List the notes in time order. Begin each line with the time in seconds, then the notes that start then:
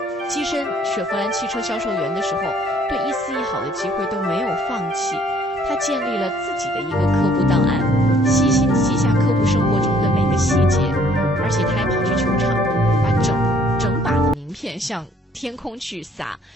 Already playing: F4
0.19 G5
0.42 F5
0.65 G4 E5
1.09 A4 D5
1.30 G5
1.53 F4 F5
1.75 E5
1.98 G4
2.20 D5
2.43 F5
2.66 E5
2.89 D5
3.11 C5
3.34 A4 C#5
3.57 F4
3.78 G4 D5
4.02 A4
4.24 G4 E5
4.47 F5
4.90 G5
5.12 F5
5.57 E5
5.80 D5
6.02 F4 F5
6.92 G1 G2 D4 A#4
7.36 C2 C3
7.58 A#1 A#2
7.81 A1 A2 C4 C5
8.25 G1 G2 D5
8.48 C2 C3
8.70 A#1 A#2 D4 A#4
8.92 A1 A2
9.15 C5
9.38 G1 G2
9.60 A#1 A#2 G4
9.82 A1 A2
10.04 G1 G2
10.27 F1 F2
10.49 F#1 F#2 F#4 D5
10.72 A#4
10.94 G1 G2 A#4 C5
11.16 D5
11.38 A1 A2 A4 C5
11.46 D5
11.54 C5
11.60 A#1 A#2 D5
11.70 C5
11.78 D5
11.83 F#4 C5
11.93 D5
12.01 C2 C5
12.05 C3
12.10 D5
12.17 C5
12.26 A#1 A#2 G4 D5
12.32 C5
12.40 D5
12.48 C5
12.56 D5
12.65 C5
12.72 A1 A2
12.95 G1 G2
13.17 A#1 A#2 A#4
14.06 F1 F2 D4 A4